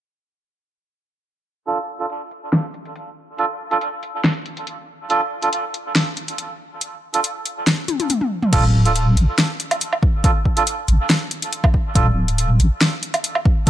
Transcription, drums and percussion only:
1.67 closed hi-hat medium
2.00 closed hi-hat soft
2.10 closed hi-hat medium
2.31 closed hi-hat soft
2.53 snare loud
2.53 closed hi-hat medium
2.74 closed hi-hat medium
2.85 closed hi-hat medium
2.96 closed hi-hat medium
3.38 closed hi-hat medium
3.71 closed hi-hat soft
3.81 closed hi-hat medium
4.03 closed hi-hat medium
4.24 snare loud
4.24 closed hi-hat medium
4.46 closed hi-hat medium
4.57 closed hi-hat soft
4.67 closed hi-hat medium
5.10 closed hi-hat medium
5.42 closed hi-hat soft
5.53 closed hi-hat medium
5.74 closed hi-hat soft
5.95 snare loud
5.95 closed hi-hat medium
6.17 closed hi-hat soft
6.28 closed hi-hat soft
6.38 closed hi-hat medium
6.81 closed hi-hat medium
7.14 closed hi-hat medium
7.24 closed hi-hat medium
7.46 closed hi-hat soft
7.67 snare loud
7.67 closed hi-hat medium
7.88 closed hi-hat medium
7.88 high tom medium
8.00 closed hi-hat soft
8.00 high tom medium
8.10 closed hi-hat medium
8.10 mid tom medium
8.21 mid tom medium
8.43 mid tom medium
8.53 kick loud
8.53 closed hi-hat medium
8.53 crash medium
8.85 closed hi-hat medium
8.96 closed hi-hat medium
9.17 closed hi-hat medium
9.38 snare loud
9.38 closed hi-hat medium
9.60 closed hi-hat medium
9.71 closed hi-hat medium
9.71 low woodblock medium
9.81 closed hi-hat medium
9.93 low woodblock soft
10.03 kick loud
10.24 kick loud
10.24 closed hi-hat medium
10.45 kick medium
10.57 closed hi-hat medium
10.67 closed hi-hat medium
10.88 closed hi-hat medium
11.10 snare loud
11.10 closed hi-hat medium
11.31 closed hi-hat medium
11.42 closed hi-hat medium
11.53 closed hi-hat medium
11.64 kick loud
11.64 low woodblock medium
11.74 kick medium
11.95 kick loud
11.95 closed hi-hat medium
12.28 closed hi-hat medium
12.38 closed hi-hat medium
12.60 closed hi-hat medium
12.81 snare loud
12.81 closed hi-hat medium
13.03 closed hi-hat medium
13.14 closed hi-hat medium
13.14 low woodblock soft
13.24 closed hi-hat medium
13.35 low woodblock medium
13.45 kick loud

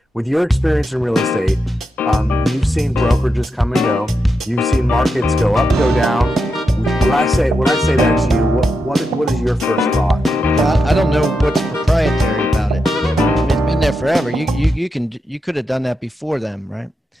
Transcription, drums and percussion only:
0.51 kick medium
0.51 closed hi-hat medium
0.83 closed hi-hat medium
1.16 snare loud
1.16 closed hi-hat medium
1.48 kick medium
1.48 closed hi-hat medium
1.66 snare soft
1.81 closed hi-hat medium
2.13 kick medium
2.13 closed hi-hat medium
2.46 snare loud
2.46 closed hi-hat medium
2.63 kick medium
2.79 closed hi-hat medium
2.96 snare soft
3.11 kick loud
3.11 closed hi-hat medium
3.43 closed hi-hat medium
3.61 kick medium
3.75 snare loud
3.75 closed hi-hat medium
4.08 closed hi-hat medium
4.25 kick medium
4.25 snare soft
4.40 closed hi-hat medium
4.73 kick medium
4.73 closed hi-hat medium
5.05 snare loud
5.05 closed hi-hat medium
5.38 closed hi-hat medium
5.56 snare soft
5.70 kick medium
5.70 crash medium
6.03 closed hi-hat medium
6.21 kick medium
6.36 snare loud
6.36 closed hi-hat loud
6.68 kick medium
6.68 closed hi-hat medium
6.87 snare soft
7.01 kick medium
7.01 closed hi-hat medium
7.33 kick medium
7.33 closed hi-hat medium
7.66 snare loud
7.66 closed hi-hat medium
7.84 snare soft
7.98 closed hi-hat medium
8.16 snare soft
8.30 kick loud
8.30 closed hi-hat medium
8.63 kick loud
8.63 closed hi-hat medium
8.95 snare loud
8.95 closed hi-hat loud
9.28 closed hi-hat medium
9.46 snare soft
9.60 closed hi-hat medium
9.93 closed hi-hat medium
10.10 kick medium
10.25 snare loud
10.25 closed hi-hat medium
10.57 closed hi-hat medium
10.75 kick medium
10.75 snare soft
10.90 kick loud
10.90 closed hi-hat medium
11.23 closed hi-hat medium
11.40 kick medium
11.55 snare loud
11.55 closed hi-hat loud
11.88 kick medium
11.88 closed hi-hat medium
12.05 snare soft
12.20 kick medium
12.20 closed hi-hat medium
12.53 kick medium
12.53 closed hi-hat medium
12.86 snare loud
12.86 closed hi-hat medium
13.03 snare soft
13.17 closed hi-hat medium
13.35 snare soft
13.50 kick loud
13.50 closed hi-hat medium
13.83 kick medium
13.83 closed hi-hat medium
14.15 snare loud
14.15 closed hi-hat loud
14.47 closed hi-hat medium
14.64 kick medium
14.64 snare soft

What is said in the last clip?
With your experience in real estate, um, you've seen brokerages come and go. You've seen markets go up, go down. When I say when I say that to you, what what what is your first thought? Yeah, I don't know what's proprietary about it. I mean, it's been there forever. You you you can you could have done that before them, right?